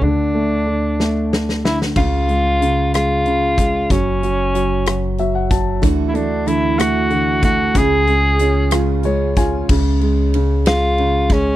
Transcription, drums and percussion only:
1.00 snare soft
1.33 snare medium
1.49 snare medium
1.65 snare medium
1.82 snare medium
1.96 kick medium
1.96 crash medium
2.29 closed hi-hat soft
2.62 closed hi-hat medium
2.94 cross-stick medium
2.94 closed hi-hat medium
3.26 closed hi-hat soft
3.58 kick medium
3.58 closed hi-hat medium
3.90 kick medium
3.90 closed hi-hat medium
4.23 closed hi-hat soft
4.55 closed hi-hat medium
4.86 cross-stick loud
4.86 closed hi-hat medium
5.18 closed hi-hat soft
5.51 kick medium
5.51 closed hi-hat medium
5.83 kick medium
5.83 closed hi-hat medium
6.15 closed hi-hat soft
6.47 closed hi-hat medium
6.79 cross-stick loud
6.79 closed hi-hat medium
7.10 closed hi-hat soft
7.42 kick medium
7.42 closed hi-hat medium
7.75 kick medium
7.75 closed hi-hat medium
8.07 closed hi-hat soft
8.39 closed hi-hat medium
8.71 cross-stick medium
8.71 closed hi-hat medium
9.03 closed hi-hat soft
9.36 kick medium
9.36 closed hi-hat medium
9.69 kick medium
9.69 crash medium
10.01 ride soft
10.34 ride medium
10.66 snare loud
10.66 ride medium
10.98 ride soft
11.30 kick medium
11.30 ride medium

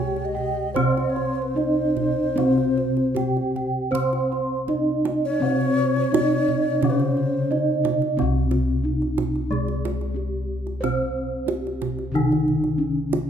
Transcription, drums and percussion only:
0.16 kendang slap soft
0.36 kendang low soft
0.76 kendang high medium
0.76 kendang low medium
0.97 kendang slap soft
1.16 kendang slap soft
1.57 kendang slap soft
1.97 kendang slap soft
1.97 kendang low medium
2.38 kendang high soft
2.58 kendang slap soft
2.78 kendang slap soft
2.97 kendang slap soft
3.16 kendang slap soft
3.16 kendang high medium
3.16 kendang low medium
3.37 kendang slap soft
3.56 kendang low soft
3.95 kendang low medium
4.13 kendang slap soft
4.32 kendang slap soft
4.68 kendang slap soft
4.68 kendang low medium
5.05 kendang slap soft
5.05 kendang high medium
5.61 kendang slap soft
5.79 kendang slap soft
5.96 kendang slap soft
6.14 kendang slap soft
6.14 kendang high medium
6.14 kendang low medium
6.32 kendang slap soft
6.48 kendang low medium
6.82 kendang high medium
6.82 kendang low medium
7.00 kendang slap soft
7.17 kendang slap soft
7.52 kendang slap soft
7.85 kendang slap soft
7.85 kendang high medium
7.85 kendang low medium
8.02 kendang slap soft
8.19 kendang high soft
8.19 kendang low medium
8.51 kendang high soft
9.02 kendang slap soft
9.18 kendang high medium
9.18 kendang low medium
9.35 kendang slap soft
9.52 kendang low medium
9.68 kendang slap soft
9.85 kendang high medium
9.85 kendang low soft
10.01 kendang slap soft
10.67 kendang slap soft
10.84 kendang high soft
10.84 kendang low medium
11.48 kendang high medium
11.67 kendang slap soft
11.82 kendang high medium
11.82 kendang low medium
11.99 kendang slap soft
12.16 kendang low medium
12.32 kendang slap soft
12.48 kendang low medium
12.64 kendang slap soft
13.13 kendang high medium

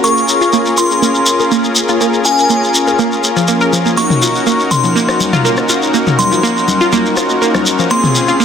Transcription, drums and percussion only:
0.04 shekere soft
0.17 shekere soft
0.28 shekere medium
0.41 shekere soft
0.53 shekere soft
0.66 shekere soft
0.78 shekere medium
0.91 shekere soft
1.03 shekere soft
1.15 shekere soft
1.26 shekere medium
1.40 shekere soft
1.52 shekere medium
1.64 shekere soft
1.76 shekere medium
1.88 shekere soft
2.01 shekere medium
2.14 shekere soft
2.25 shekere medium
2.38 shekere soft
2.49 shekere medium
2.64 shekere soft
2.74 shekere medium
2.87 shekere soft
2.99 shekere soft
3.12 shekere soft
3.24 shekere medium
3.37 shekere soft
3.48 shekere medium
3.61 shekere soft
3.73 shekere medium
3.86 shekere soft
3.97 shekere soft
4.10 mid tom medium
4.10 shekere soft
4.22 shekere medium
4.35 shekere soft
4.47 shekere soft
4.60 shekere soft
4.71 mid tom medium
4.71 shekere medium
4.83 shekere soft
4.96 shekere soft
5.09 cross-stick medium
5.09 shekere soft
5.20 high conga medium
5.20 shekere medium
5.33 mid tom medium
5.33 high conga medium
5.33 shekere soft
5.45 shekere soft
5.57 cross-stick medium
5.57 shekere soft
5.69 shekere medium
5.82 shekere soft
5.94 shekere medium
6.07 mid tom medium
6.07 shekere soft
6.19 high conga medium
6.19 shekere medium
6.32 shekere soft
6.44 shekere soft
6.57 shekere soft
6.68 high conga medium
6.68 shekere medium
6.81 shekere soft
6.92 high conga medium
6.92 shekere soft
7.06 shekere soft
7.17 cross-stick medium
7.17 shekere medium
7.30 shekere soft
7.42 shekere soft
7.54 cross-stick soft
7.54 high conga medium
7.54 shekere soft
7.66 shekere medium
7.79 shekere soft
7.90 shekere soft
8.04 mid tom medium
8.04 shekere soft
8.15 shekere medium
8.28 shekere soft
8.41 shekere soft

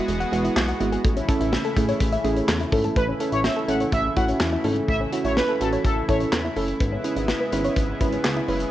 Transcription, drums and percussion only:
0.08 closed hi-hat medium
0.21 closed hi-hat soft
0.33 closed hi-hat medium
0.45 closed hi-hat medium
0.57 snare loud
0.57 clap loud
0.69 closed hi-hat medium
0.81 closed hi-hat medium
0.92 closed hi-hat medium
1.05 kick loud
1.05 closed hi-hat medium
1.17 closed hi-hat medium
1.28 kick loud
1.28 closed hi-hat medium
1.41 closed hi-hat medium
1.53 snare loud
1.64 closed hi-hat soft
1.76 kick medium
1.76 closed hi-hat medium
1.89 closed hi-hat medium
2.00 kick loud
2.00 closed hi-hat medium
2.12 closed hi-hat medium
2.25 closed hi-hat medium
2.36 closed hi-hat medium
2.48 snare loud
2.48 clap loud
2.60 closed hi-hat medium
2.72 kick loud
2.72 open hi-hat medium
2.84 closed hi-hat medium
2.96 kick loud
2.96 closed hi-hat medium
3.20 closed hi-hat medium
3.32 closed hi-hat medium
3.44 snare loud
3.69 closed hi-hat medium
3.80 closed hi-hat medium
3.92 kick loud
3.92 closed hi-hat medium
4.16 kick loud
4.16 closed hi-hat medium
4.28 closed hi-hat medium
4.40 snare loud
4.40 clap loud
4.64 open hi-hat medium
4.76 closed hi-hat medium
4.88 kick loud
4.88 closed hi-hat medium
5.12 closed hi-hat medium
5.25 closed hi-hat medium
5.37 snare loud
5.61 closed hi-hat medium
5.72 closed hi-hat medium
5.84 kick loud
5.84 closed hi-hat medium
6.09 kick medium
6.09 closed hi-hat medium
6.20 closed hi-hat medium
6.32 snare loud
6.32 clap loud
6.56 open hi-hat medium
6.68 closed hi-hat medium
6.80 kick loud
6.80 closed hi-hat medium
7.04 closed hi-hat medium
7.17 closed hi-hat medium
7.28 snare loud
7.53 closed hi-hat medium
7.64 closed hi-hat medium
7.76 kick loud
7.76 closed hi-hat medium
8.01 kick medium
8.01 closed hi-hat medium
8.12 closed hi-hat medium
8.24 snare loud
8.24 clap loud
8.48 open hi-hat medium
8.60 closed hi-hat medium

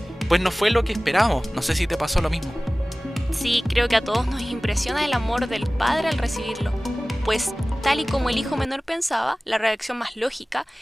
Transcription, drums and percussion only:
0.21 finger snap loud
0.21 kick loud
0.46 closed hi-hat loud
0.70 kick loud
0.95 closed hi-hat loud
1.20 finger snap loud
1.20 kick loud
1.44 closed hi-hat loud
1.69 kick loud
1.93 closed hi-hat loud
1.93 low conga medium
2.18 finger snap loud
2.18 kick loud
2.43 closed hi-hat loud
2.55 low conga medium
2.67 kick loud
2.92 closed hi-hat loud
3.16 finger snap loud
3.16 kick loud
3.41 closed hi-hat loud
3.54 closed hi-hat medium
3.65 kick loud
3.90 closed hi-hat loud
3.90 low conga medium
3.90 low woodblock medium
4.15 finger snap loud
4.15 kick loud
4.28 low woodblock medium
4.39 closed hi-hat loud
4.64 kick loud
4.77 low woodblock medium
4.89 closed hi-hat loud
5.13 finger snap loud
5.13 kick loud
5.13 low woodblock medium
5.38 closed hi-hat loud
5.62 kick loud
5.62 low woodblock medium
5.87 closed hi-hat loud
5.87 low conga medium
6.00 low woodblock medium
6.11 finger snap loud
6.11 kick loud
6.36 closed hi-hat loud
6.49 low woodblock medium
6.61 kick loud
6.85 closed hi-hat loud
6.85 low woodblock medium
7.10 finger snap loud
7.10 kick loud
7.34 closed hi-hat loud
7.34 low woodblock medium
7.59 kick loud
7.72 low woodblock medium
7.84 closed hi-hat loud
7.84 low conga medium
8.08 finger snap loud
8.08 kick loud
8.21 low woodblock medium
8.33 closed hi-hat loud
8.57 kick loud
8.57 low woodblock medium

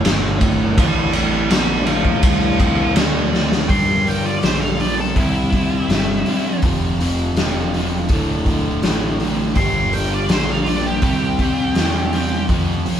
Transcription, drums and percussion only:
0.05 snare loud
0.05 ride loud
0.41 kick medium
0.41 ride medium
0.78 kick loud
0.78 ride medium
1.13 ride medium
1.51 snare loud
1.51 ride medium
1.86 ride medium
2.05 kick medium
2.23 kick loud
2.23 ride medium
2.60 kick medium
2.60 ride medium
2.96 snare loud
2.96 ride medium
3.34 snare medium
3.52 snare medium
3.69 kick loud
3.69 open hi-hat medium
4.07 open hi-hat soft
4.43 snare loud
4.43 open hi-hat medium
4.80 open hi-hat soft
5.16 kick loud
5.16 open hi-hat medium
5.52 kick medium
5.52 open hi-hat soft
5.90 snare medium
5.90 open hi-hat medium
6.26 open hi-hat soft
6.62 kick loud
6.62 open hi-hat medium
7.00 open hi-hat soft
7.36 snare loud
7.36 open hi-hat medium
7.74 open hi-hat soft
8.09 kick loud
8.09 open hi-hat medium
8.46 kick medium
8.46 open hi-hat soft
8.83 snare loud
8.83 open hi-hat medium
9.20 open hi-hat soft
9.55 kick loud
9.55 open hi-hat medium
9.93 open hi-hat medium
10.29 snare loud
10.29 open hi-hat medium
10.66 open hi-hat soft
11.02 kick loud
11.02 open hi-hat medium
11.39 kick medium
11.39 open hi-hat soft
11.75 snare medium
11.75 open hi-hat medium
12.13 open hi-hat soft
12.49 kick loud
12.49 open hi-hat medium
12.86 open hi-hat soft

